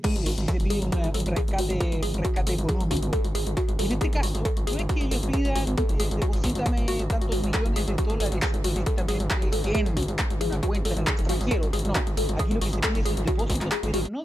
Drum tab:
CC |x-------------------------------|--------------------------------|--------------------------------|--------------------------------|
HH |x-x-o-x-x-x-o-x-x-x-oxx-x-x-o-x-|x-x-o-x-x-x-o-x-x-x-oxx-x-x-o-x-|x-x-o-x-x-x-o-x-x-x-oxx-x-x-o-x-|x-x-o-x-x-x-o-x-x-x-oxx-x-x-o-x-|
CP |--------------------------------|--------------------------------|--------------------------------|--------------------------------|
BD |o-------o-------o-------o-------|o-------o-------o---o---o-------|o-------o-------o-------o-------|o-------o-------o---o---o-------|

CC |--------------------------------|--------------------------------|--------------------------------|--------------------------------|
HH |x-x-o-x-x-x-o-x-x-x-oxx-x-x-o-x-|x-x-o-x-x-x-o-x-x-x-oxx-x-x-o-x-|x-x-o-x-x-x-o-x-x-x-oxx-x-x-o-x-|x-x-o-x-x-x-o-x-x-x-oxx-x-x-o-o-|
CP |--------x---------------x-------|--------x---------------x-------|--------x---------------x-------|--------x-------------x-x-------|
BD |o-------o-------o-------o-------|o-------o-------o---o---o-------|o-------o-------o-------o-------|o-------o-------o---o-----------|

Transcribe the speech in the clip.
pide, sí se pide un, rescate, un rescate económico. Y en este caso, no es que ellos pidan, eh, deposítame tantos millones de dólares directamente en una cuenta en el extranjero. No, aquí lo que se pide son depósitos, pero no